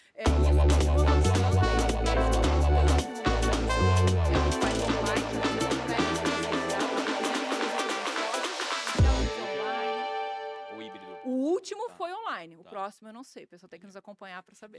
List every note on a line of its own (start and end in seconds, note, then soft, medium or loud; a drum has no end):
0.25 0.79 D2 medium
0.25 0.42 C4 medium
0.25 0.42 E4 medium
0.25 0.42 F#4 medium
0.25 8.97 A4 medium
0.25 0.42 A4 medium
0.25 kick medium
0.25 snare soft
0.25 closed hi-hat medium
0.25 riser medium
0.25 shaker medium
0.43 shaker soft
0.70 4.62 F#5 medium
0.70 snare soft
0.70 closed hi-hat medium
0.70 shaker medium
0.80 1.22 D2 medium
0.80 kick medium
0.80 closed hi-hat medium
0.80 shaker medium
0.88 8.98 D5 medium
0.98 shaker soft
1.08 1.18 A4 medium
1.08 snare soft
1.24 1.49 F#2 loud
1.24 1.31 A4 medium
1.24 closed hi-hat medium
1.24 shaker medium
1.35 kick medium
1.35 snare medium
1.35 closed hi-hat medium
1.35 shaker medium
1.52 1.61 F#2 medium
1.52 shaker soft
1.62 2.42 A1 medium
1.62 1.78 F#4 medium
1.79 snare soft
1.79 closed hi-hat medium
1.79 shaker medium
1.89 kick loud
1.89 closed hi-hat medium
1.89 shaker medium
2.06 2.13 E4 medium
2.06 closed hi-hat soft
2.06 shaker soft
2.16 2.41 C4 medium
2.16 2.27 E4 medium
2.16 2.41 E4 medium
2.16 2.41 F#4 medium
2.16 2.41 C5 loud
2.33 closed hi-hat medium
2.33 shaker medium
2.43 2.97 D2 medium
2.43 2.60 C4 medium
2.43 2.60 E4 medium
2.43 2.60 F#4 medium
2.43 2.60 A4 medium
2.43 kick medium
2.43 snare medium
2.43 closed hi-hat medium
2.43 shaker medium
2.61 shaker soft
2.88 snare medium
2.88 closed hi-hat medium
2.88 shaker medium
2.98 kick medium
2.98 closed hi-hat medium
2.98 shaker medium
3.15 shaker soft
3.26 3.79 A1 loud
3.26 3.36 F#4 medium
3.26 snare medium
3.42 3.49 F#4 medium
3.42 closed hi-hat medium
3.42 shaker medium
3.53 kick medium
3.53 snare medium
3.53 closed hi-hat medium
3.53 shaker medium
3.70 4.08 C5 medium
3.70 shaker soft
3.80 4.33 F#2 medium
3.96 closed hi-hat medium
3.96 shaker medium
4.07 kick loud
4.07 closed hi-hat medium
4.07 shaker medium
4.25 shaker soft
4.35 4.49 D2 medium
4.35 4.60 C4 loud
4.35 4.60 E4 medium
4.35 4.60 F#4 medium
4.35 4.60 C5 loud
4.35 snare medium
4.51 closed hi-hat medium
4.51 shaker medium
4.61 5.15 A1 loud
4.61 4.78 C4 medium
4.61 4.78 E4 medium
4.61 4.78 G4 medium
4.61 4.78 B4 medium
4.61 kick loud
4.61 snare medium
4.61 closed hi-hat medium
4.61 shaker medium
4.66 closed hi-hat medium
4.71 closed hi-hat soft
4.75 closed hi-hat soft
4.75 shaker soft
4.79 closed hi-hat soft
4.82 closed hi-hat soft
4.84 closed hi-hat soft
4.87 snare medium
4.87 closed hi-hat soft
5.06 closed hi-hat medium
5.06 shaker medium
5.17 5.58 A1 medium
5.17 kick medium
5.17 snare medium
5.17 closed hi-hat medium
5.17 shaker medium
5.33 shaker soft
5.44 5.55 A4 medium
5.44 snare medium
5.60 5.85 C2 loud
5.60 5.68 A4 medium
5.60 closed hi-hat medium
5.60 shaker medium
5.71 kick loud
5.71 snare medium
5.71 closed hi-hat medium
5.71 shaker medium
5.88 5.97 C2 loud
5.88 shaker soft
5.98 6.79 E2 loud
5.98 6.14 G4 medium
5.98 8.98 G5 medium
5.98 snare medium
6.01 snare medium
6.04 snare medium
6.07 snare soft
6.13 snare soft
6.13 closed hi-hat medium
6.13 shaker medium
6.25 6.41 D4 medium
6.25 kick loud
6.25 snare medium
6.25 closed hi-hat medium
6.25 shaker medium
6.41 closed hi-hat soft
6.41 shaker soft
6.53 6.78 C4 loud
6.53 6.78 E4 medium
6.53 6.78 G4 loud
6.53 6.78 D5 loud
6.53 snare medium
6.70 closed hi-hat medium
6.70 shaker medium
6.80 7.33 A1 medium
6.80 6.96 C4 medium
6.80 6.96 E4 medium
6.80 6.96 G4 medium
6.80 6.96 B4 medium
6.80 kick loud
6.80 snare medium
6.80 closed hi-hat medium
6.80 shaker medium
6.97 snare medium
6.97 shaker soft
7.08 snare medium
7.24 snare medium
7.24 closed hi-hat medium
7.24 shaker medium
7.35 7.88 A1 loud
7.35 kick loud
7.35 snare medium
7.35 closed hi-hat medium
7.35 shaker medium
7.52 snare medium
7.52 shaker soft
7.62 snare loud
7.79 7.86 G4 medium
7.79 snare medium
7.79 closed hi-hat medium
7.79 shaker medium
7.89 8.31 C2 loud
7.89 8.00 G4 medium
7.89 kick loud
7.89 snare loud
7.89 closed hi-hat medium
7.89 shaker medium
8.07 snare medium
8.07 shaker soft
8.17 8.27 E4 medium
8.17 snare loud
8.33 8.42 A1 loud
8.33 8.44 C4 loud
8.33 8.40 E4 medium
8.33 8.44 E4 medium
8.33 8.44 G4 medium
8.33 8.44 B4 loud
8.33 closed hi-hat medium
8.33 shaker medium
8.44 8.70 C2 loud
8.44 kick loud
8.44 snare loud
8.44 closed hi-hat medium
8.44 shaker medium
8.61 snare medium
8.61 closed hi-hat soft
8.61 shaker soft
8.71 8.82 E4 medium
8.71 snare loud
8.88 8.95 E4 medium
8.88 snare loud
8.88 shaker medium
8.98 9.24 A1 medium
8.98 9.20 C4 medium
8.98 9.20 E4 medium
8.98 9.20 G4 medium
8.98 11.13 A4 medium
8.98 9.20 B4 medium
8.98 kick loud
8.98 crash medium
9.09 11.13 D5 medium
9.18 11.13 G5 medium